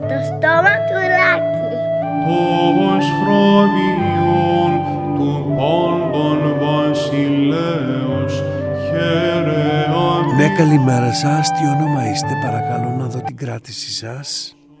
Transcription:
Already playing: B3 D4
0.01 A2 E5
0.32 F#5
0.53 E3
0.64 D5
0.69 E5
1.01 D4 E5
1.53 E3
2.02 D4 G5
2.50 G4
2.99 E4 A5
3.48 E3
3.98 G2 G5
4.49 D3
4.98 B3
5.48 D3 E5
6.01 B3 D5
6.51 F#4
7.04 D4
7.57 D3
8.07 G2 C#5
8.61 D3 D5
9.14 E3 E5
9.66 D3 F#5
10.18 E3 A5
10.26 B5
10.31 A5
10.69 D4 G5
10.76 A5
10.84 G5
11.20 B3 G5
11.73 D3
11.86 A5
11.96 G5
12.06 F#5
12.13 G5
12.23 A2 A5
12.47 F#5
12.73 E3
13.24 A3 G5

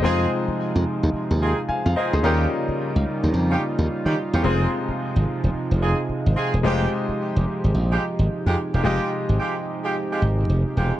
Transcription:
Already playing: D#5
0.02 F2 C3 F3 G#3 C4 D#4 F4 G#4 C5
0.48 muted slap bass stroke
0.76 F2
1.03 D#2
1.14 muted slap bass stroke
1.31 D#2
1.41 C4 D#4 F4 G#4
1.69 F5 G#5, muted slap bass stroke
1.86 F2 F5
1.95 C4 D#4 F4 G#4 C5 D#5
2.13 D2 G#4 C5
2.23 D#2 C#3 G3 A#3 C#4 D#4 F4 G4 A#4
2.68 muted slap bass stroke
2.96 C#2
3.23 D#2
3.34 F2
3.50 C#4 D#4 F4 G4
3.79 D#2
4.05 D#3 C#4 D#4 F4 G4
4.33 E2 C#4 D#4 F4 G4
4.43 F1 C3 F3 G#3 C4 D#4 F4 G#4 C5
4.88 muted slap bass stroke
5.16 G#1
5.44 F1
5.54 muted slap bass stroke
5.71 F1
5.81 C4 D#4 F4 G#4
6.09 muted slap bass stroke
6.26 G#1
6.36 C4 D#4 F4 G#4
6.54 E1
6.63 F1 F3 G#3 D#4 F4 G4 C5
7.09 muted slap bass stroke
7.36 F1
7.64 G#1
7.74 A#1
7.91 G#3 D#4 F4 G4
8.19 G#1
8.46 F2 G#3 D#4 F4 G4
8.73 E1 G#3 D#4 F4 G4
8.83 F1 C3 F3 G#3 D#4 F4 G4 D#5
9.29 G#1
9.39 G#3 D#4 F4 G4
9.83 G#3 D#4 F4 G4
10.11 G#3 D#4 F4 G4
10.22 G#1
10.49 F1
10.76 E1 G#3 D#4 F4 G4

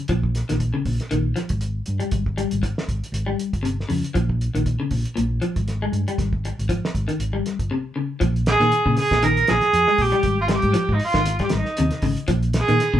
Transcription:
0.08 A#1 F3, kick, closed hi-hat
0.23 kick
0.35 snare, closed hi-hat
0.49 A#1 D#3, snare, closed hi-hat
0.60 kick, closed hi-hat
0.74 C#3
0.85 A#1, kick, open hi-hat
1.00 snare, closed hi-hat
1.11 A#1 D#3, closed hi-hat
1.36 F3, snare, closed hi-hat
1.49 G#1, kick, closed hi-hat
1.61 closed hi-hat
1.86 G2, closed hi-hat
2.00 G3, muted fingered electric bass stroke, closed hi-hat
2.11 G#1, kick, closed hi-hat
2.26 kick
2.38 G3, closed hi-hat
2.51 G#1, closed hi-hat
2.63 muted clean electric guitar stroke, kick, closed hi-hat
2.78 snare
2.89 G#1, kick, closed hi-hat
3.04 closed hi-hat
3.12 G#1, closed hi-hat
3.26 G3
3.40 closed hi-hat
3.53 G1, kick, closed hi-hat
3.63 C3, closed hi-hat
3.80 snare
3.89 F2 C#3, open hi-hat
4.03 muted fingered electric bass stroke, closed hi-hat
4.14 A#1 F3, kick, closed hi-hat
4.29 kick
4.41 closed hi-hat
4.54 A#1 D#3, closed hi-hat
4.66 kick, closed hi-hat
4.80 C#3
4.91 A#1, kick, open hi-hat
5.05 closed hi-hat
5.16 A#1 A#2, closed hi-hat
5.42 F3, closed hi-hat
5.56 G#1, kick, closed hi-hat
5.68 snare, closed hi-hat
5.82 G#3
5.92 G2, closed hi-hat
6.08 G3, muted fingered electric bass stroke, closed hi-hat
6.18 G#1, kick, snare, closed hi-hat
6.33 kick
6.45 muted clean electric guitar stroke, closed hi-hat
6.59 G#1, closed hi-hat
6.69 F3, kick, closed hi-hat
6.85 snare
6.95 G#1, kick, closed hi-hat
7.08 D#3, closed hi-hat
7.19 G#1, closed hi-hat
7.33 G3
7.46 snare, closed hi-hat
7.59 G1, kick, closed hi-hat
7.71 C3
7.96 C#3
8.20 A#1 F3, kick, closed hi-hat
8.36 closed hi-hat
8.46 G#4, snare, closed hi-hat
8.60 A#2 D#3, snare, closed hi-hat
8.72 closed hi-hat
8.86 A#2 C#3, kick
8.97 G#4, snare, open hi-hat
9.11 A#1, kick, snare, closed hi-hat
9.23 D#3 A#4, closed hi-hat
9.37 closed hi-hat
9.47 A#1 F3 G#4, snare, closed hi-hat
9.61 muted fingered electric bass stroke, snare, closed hi-hat
9.73 F2, closed hi-hat
9.88 G#3, snare
9.98 A#1 G4, kick, open hi-hat
10.12 G3, closed hi-hat
10.23 G#1, kick, closed hi-hat
10.41 F4
10.48 G3, snare, closed hi-hat
10.54 G4
10.62 G#2, kick, closed hi-hat
10.74 F3, snare, closed hi-hat
10.89 G#2, kick
10.95 D#4
10.99 open hi-hat
11.04 F4
11.13 G#1 D#3, kick, snare, closed hi-hat
11.26 snare, closed hi-hat
11.39 G3, kick, snare, closed hi-hat
11.44 G4
11.49 G#1, snare, closed hi-hat
11.56 D#4
11.65 snare
11.77 D#2 C3, closed hi-hat
11.91 snare, closed hi-hat
12.02 G#1 C#3, kick, open hi-hat
12.17 closed hi-hat
12.28 A#1 F3, kick, closed hi-hat
12.43 closed hi-hat
12.53 snare, closed hi-hat
12.59 G#4
12.68 A#2 D#3, snare, closed hi-hat
12.80 snare, closed hi-hat
12.94 A#2 C#3, kick

